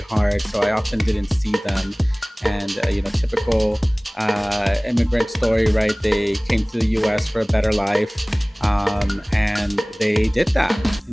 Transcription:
0.09 shekere soft
0.17 kick loud
0.17 closed hi-hat medium
0.17 shekere medium
0.31 closed hi-hat medium
0.39 closed hi-hat loud
0.39 shekere loud
0.54 closed hi-hat medium
0.54 shekere soft
0.62 cross-stick loud
0.62 shekere medium
0.77 closed hi-hat soft
0.77 shekere soft
0.85 closed hi-hat loud
0.85 shekere medium
1.00 finger snap medium
1.00 kick loud
1.00 closed hi-hat medium
1.00 shekere soft
1.08 closed hi-hat medium
1.08 shekere medium
1.23 shekere soft
1.31 kick loud
1.31 closed hi-hat loud
1.31 shekere loud
1.46 shekere soft
1.54 cross-stick loud
1.54 shekere medium
1.69 finger snap medium
1.69 kick medium
1.69 closed hi-hat soft
1.69 shekere soft
1.77 closed hi-hat loud
1.77 high woodblock medium
1.77 shekere loud
1.92 shekere soft
1.99 kick loud
1.99 closed hi-hat medium
1.99 shekere soft
2.14 closed hi-hat medium
2.14 shekere soft
2.22 closed hi-hat loud
2.22 high woodblock medium
2.22 shekere loud
2.37 closed hi-hat medium
2.37 shekere soft
2.45 cross-stick loud
2.45 shekere medium
2.60 closed hi-hat soft
2.60 shekere soft
2.68 closed hi-hat loud
2.68 shekere loud
2.83 finger snap medium
2.83 kick loud
2.83 cross-stick medium
2.83 closed hi-hat medium
2.83 shekere soft
2.91 closed hi-hat medium
2.91 shekere medium
3.06 shekere soft
3.14 kick loud
3.14 closed hi-hat loud
3.14 shekere loud
3.29 shekere soft
3.37 cross-stick loud
3.37 shekere medium
3.52 finger snap medium
3.52 kick medium
3.52 closed hi-hat medium
3.52 shekere soft
3.60 closed hi-hat loud
3.60 shekere medium
3.74 shekere soft
3.83 kick loud
3.83 closed hi-hat medium
3.83 shekere medium
3.98 closed hi-hat medium
4.06 closed hi-hat loud
4.06 shekere medium
4.21 closed hi-hat medium
4.21 shekere soft
4.29 cross-stick loud
4.29 shekere medium
4.43 closed hi-hat soft
4.43 shekere soft
4.52 closed hi-hat loud
4.52 shekere loud
4.66 finger snap medium
4.66 kick loud
4.66 closed hi-hat medium
4.66 shekere soft
4.75 closed hi-hat medium
4.75 shekere medium
4.89 shekere soft
4.97 kick loud
4.97 closed hi-hat loud
4.97 shekere medium
5.11 shekere soft
5.20 cross-stick loud
5.20 shekere medium
5.35 finger snap medium
5.35 kick medium
5.35 closed hi-hat medium
5.35 shekere soft
5.43 closed hi-hat loud
5.43 high woodblock medium
5.43 shekere medium
5.58 shekere soft
5.66 kick loud
5.66 closed hi-hat medium
5.66 shekere soft
5.81 closed hi-hat medium
5.81 shekere soft
5.89 closed hi-hat loud
5.89 high woodblock medium
5.89 shekere medium
6.03 closed hi-hat medium
6.03 shekere soft
6.12 cross-stick loud
6.12 shekere medium
6.27 closed hi-hat soft
6.27 shekere soft
6.34 closed hi-hat loud
6.34 shekere loud
6.50 finger snap medium
6.50 kick loud
6.50 cross-stick medium
6.50 closed hi-hat medium
6.50 shekere soft
6.58 closed hi-hat medium
6.58 shekere medium
6.72 shekere soft
6.81 kick loud
6.81 closed hi-hat loud
6.81 shekere medium
6.95 shekere soft
7.04 cross-stick loud
7.04 shekere medium
7.18 finger snap medium
7.18 kick medium
7.18 closed hi-hat medium
7.18 shekere soft
7.26 closed hi-hat loud
7.26 shekere medium
7.41 shekere soft
7.49 kick loud
7.49 closed hi-hat medium
7.49 shekere soft
7.64 closed hi-hat medium
7.72 closed hi-hat loud
7.72 shekere medium
7.87 closed hi-hat medium
7.87 shekere soft
7.95 cross-stick loud
7.95 shekere soft
8.09 closed hi-hat soft
8.09 shekere soft
8.18 closed hi-hat loud
8.18 shekere medium
8.33 finger snap medium
8.33 kick loud
8.33 closed hi-hat medium
8.33 shekere soft
8.40 closed hi-hat medium
8.40 shekere medium
8.55 shekere soft
8.64 kick loud
8.64 closed hi-hat loud
8.64 shekere medium
8.79 shekere soft
8.87 cross-stick loud
8.87 shekere medium
9.01 finger snap medium
9.01 kick medium
9.01 closed hi-hat medium
9.01 shekere soft
9.09 closed hi-hat loud
9.09 high woodblock medium
9.09 shekere medium
9.24 shekere soft
9.33 kick loud
9.33 closed hi-hat medium
9.33 shekere soft
9.47 closed hi-hat medium
9.47 shekere soft
9.55 closed hi-hat loud
9.55 high woodblock medium
9.55 shekere loud
9.70 closed hi-hat medium
9.70 shekere soft
9.78 cross-stick loud
9.78 shekere medium
9.93 closed hi-hat soft
9.93 shekere soft
10.01 closed hi-hat loud
10.01 shekere medium
10.16 finger snap medium
10.16 kick loud
10.16 cross-stick medium
10.16 closed hi-hat medium
10.16 shekere soft
10.24 closed hi-hat medium
10.24 shekere medium
10.39 shekere soft
10.47 kick loud
10.47 closed hi-hat loud
10.47 shekere medium
10.62 shekere soft
10.69 cross-stick loud
10.69 snare medium
10.69 shekere medium
10.85 kick medium
10.85 snare medium
10.85 closed hi-hat medium
10.85 shekere soft
10.93 closed hi-hat loud
10.93 shekere medium

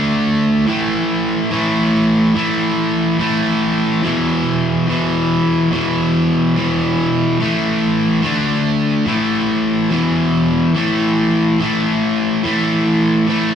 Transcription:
0.00 0.65 D3 medium
0.00 0.68 A3 medium
0.00 0.67 D4 medium
0.67 1.50 A2 medium
0.67 1.51 E3 loud
0.67 1.53 A3 loud
1.50 2.33 A2 medium
1.50 2.36 E3 medium
1.50 2.35 A3 medium
2.35 3.17 A2 medium
2.35 3.20 E3 medium
2.35 3.19 A3 loud
3.18 4.02 A2 medium
3.18 4.04 E3 medium
3.18 4.03 A3 medium
4.02 4.87 E2 medium
4.02 4.86 B2 medium
4.02 4.89 E3 loud
4.87 5.70 E2 medium
4.87 5.71 B2 medium
4.87 5.74 E3 medium
5.71 6.54 E2 medium
5.71 6.55 B2 medium
5.71 6.55 E3 medium
6.55 7.38 E2 medium
6.55 7.39 B2 medium
6.55 7.39 E3 medium
7.39 8.22 A2 medium
7.39 8.23 E3 medium
7.39 8.22 A3 loud
8.22 9.05 D3 medium
8.22 9.06 A3 medium
8.22 9.07 D4 loud
9.06 9.89 A2 medium
9.06 9.90 E3 medium
9.06 9.91 A3 medium
9.90 10.74 E2 medium
9.90 10.74 B2 loud
9.90 10.75 E3 loud
10.74 11.59 A2 medium
10.74 11.61 E3 medium
10.74 11.62 A3 medium
11.60 12.43 A2 medium
11.60 12.45 E3 medium
11.60 12.46 A3 medium
12.43 13.27 A2 medium
12.43 13.29 E3 medium
12.43 13.30 A3 medium
13.27 13.55 A2 medium
13.27 13.55 E3 medium
13.27 13.55 A3 medium

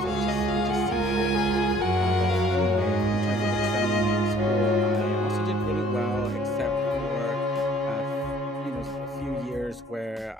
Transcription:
0.05 0.81 C#2 medium
0.05 0.90 G#4 medium
0.05 0.30 F5 medium
0.28 0.50 D#5 medium
0.49 1.34 F4 medium
0.49 0.72 F5 medium
0.70 0.93 F#5 medium
0.91 1.70 C#2 medium
0.91 1.37 A#4 medium
0.91 1.83 G#5 loud
1.35 1.81 F4 medium
1.35 1.83 G#4 medium
1.81 2.67 F#2 medium
1.81 2.28 F#4 medium
1.81 2.78 A#4 medium
1.81 2.32 F#5 medium
2.28 2.77 F#4 medium
2.28 2.56 F5 medium
2.55 2.80 C#5 medium
2.78 3.69 G#2 medium
2.78 3.85 G#4 medium
2.78 4.38 D#5 loud
3.28 4.37 F4 medium
3.82 4.85 G#2 medium
3.82 4.40 F4 medium
4.39 4.99 F4 medium
4.39 5.02 F#4 medium
4.39 4.99 C#5 medium
5.00 6.21 G#2 medium
5.00 5.67 F#4 medium
5.00 5.69 G#4 medium
5.00 6.34 C5 medium
5.69 6.35 F#4 soft
6.36 9.37 C#3 soft
6.36 9.37 C#4 soft
6.36 9.37 F4 medium
6.36 9.37 C#5 medium

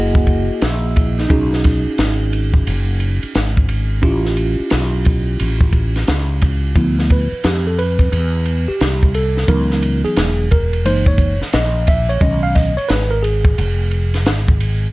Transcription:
0.00 0.47 F#1 medium
0.00 1.27 A#3 medium
0.00 1.27 E4 medium
0.00 0.64 F#4 medium
0.00 1.28 G#4 medium
0.00 1.27 D#5 medium
0.15 kick medium
0.27 kick medium
0.27 ride soft
0.50 muted fretless electric bass stroke soft
0.62 1.27 A#1 medium
0.62 1.18 E4 medium
0.62 snare loud
0.62 hi-hat pedal soft
0.62 ride medium
0.96 kick medium
0.96 ride medium
1.18 2.51 D#4 medium
1.18 snare soft
1.18 ride soft
1.29 1.83 B1 loud
1.29 3.98 C#4 medium
1.29 3.98 D#4 medium
1.29 3.99 F#4 medium
1.29 3.99 G#4 medium
1.29 kick loud
1.29 ride medium
1.53 snare soft
1.64 kick loud
1.64 snare soft
1.64 ride medium
1.86 muted fretless electric bass stroke soft
1.98 2.63 G#1 medium
1.98 snare loud
1.98 hi-hat pedal medium
1.98 ride medium
2.33 ride medium
2.54 kick medium
2.67 3.20 F#1 medium
2.67 ride medium
3.00 ride soft
3.23 muted fretless electric bass stroke soft
3.23 ride soft
3.35 4.00 G#1 medium
3.35 snare loud
3.35 hi-hat pedal soft
3.35 ride medium
3.57 kick medium
3.69 ride medium
4.02 4.56 A1 loud
4.02 6.71 C#4 medium
4.02 6.72 E4 medium
4.02 6.72 F4 medium
4.02 6.72 G4 medium
4.02 kick loud
4.02 ride medium
4.26 snare soft
4.37 ride medium
4.59 muted fretless electric bass stroke soft
4.70 5.36 B1 medium
4.70 snare loud
4.70 hi-hat pedal medium
4.70 ride medium
5.05 kick medium
5.05 ride medium
5.39 6.04 A1 medium
5.39 ride medium
5.61 kick medium
5.73 kick medium
5.73 ride soft
5.96 snare soft
5.96 ride soft
6.08 6.72 C#2 medium
6.08 snare loud
6.08 hi-hat pedal soft
6.08 ride medium
6.42 kick medium
6.42 ride medium
6.75 7.29 D2 loud
6.75 7.25 F3 soft
6.75 7.25 B3 soft
6.75 7.25 E4 medium
6.75 kick loud
6.75 ride medium
6.99 snare soft
7.10 7.46 B4 medium
7.10 kick medium
7.10 ride medium
7.32 muted fretless electric bass stroke soft
7.44 8.09 F2 medium
7.44 7.65 G4 medium
7.44 snare loud
7.44 hi-hat pedal medium
7.44 ride medium
7.67 7.79 A4 medium
7.79 8.71 B4 medium
7.79 ride medium
7.99 kick medium
7.99 ride soft
8.12 8.65 E2 medium
8.12 ride medium
8.45 ride medium
8.68 9.11 G4 medium
8.68 muted fretless electric bass stroke soft
8.81 9.45 C2 medium
8.81 snare loud
8.81 hi-hat pedal soft
8.81 ride medium
9.03 kick medium
9.14 9.50 A4 medium
9.14 ride medium
9.37 snare soft
9.47 10.02 C#2 loud
9.47 10.46 E3 medium
9.47 10.46 F#3 soft
9.47 10.47 B3 soft
9.47 10.47 D#4 medium
9.47 10.01 A#4 medium
9.47 kick loud
9.47 ride medium
9.71 snare soft
9.83 ride medium
10.05 10.48 G#4 medium
10.05 muted fretless electric bass stroke soft
10.05 ride soft
10.17 10.85 E1 medium
10.17 snare loud
10.17 hi-hat pedal medium
10.17 ride medium
10.51 10.86 A#4 medium
10.51 kick medium
10.51 ride medium
10.73 ride soft
10.85 11.38 F#1 loud
10.85 11.34 E3 medium
10.85 11.34 G#3 soft
10.85 11.34 A#3 soft
10.85 11.35 D#4 medium
10.85 11.06 C5 medium
10.85 ride medium
11.06 11.39 C#5 medium
11.06 kick medium
11.18 kick medium
11.18 ride medium
11.41 muted fretless electric bass stroke soft
11.41 snare soft
11.53 12.18 A#1 medium
11.53 11.89 D#5 medium
11.53 snare loud
11.53 hi-hat pedal medium
11.53 ride medium
11.87 12.10 E5 medium
11.87 kick medium
11.87 ride medium
12.09 12.22 C#5 medium
12.09 ride soft
12.20 12.74 B1 loud
12.20 12.70 D#3 medium
12.20 12.70 G#3 soft
12.20 12.70 C#4 medium
12.20 12.42 D#5 loud
12.20 kick loud
12.20 ride medium
12.43 12.56 F5 medium
12.55 12.76 D#5 medium
12.55 kick medium
12.55 snare soft
12.55 ride medium
12.77 12.90 C#5 loud
12.77 muted fretless electric bass stroke soft
12.77 ride soft
12.88 13.54 G#1 loud
12.88 13.11 B4 loud
12.88 snare loud
12.88 hi-hat pedal medium
12.88 ride medium
13.11 13.24 A#4 medium
13.23 14.89 G#4 medium
13.23 ride medium
13.45 kick medium
13.58 14.26 F1 loud
13.58 ride medium
13.91 ride medium
14.14 snare soft
14.14 ride soft
14.26 14.91 G#1 medium
14.26 snare loud
14.26 hi-hat pedal soft
14.26 ride medium
14.48 kick loud
14.60 ride medium

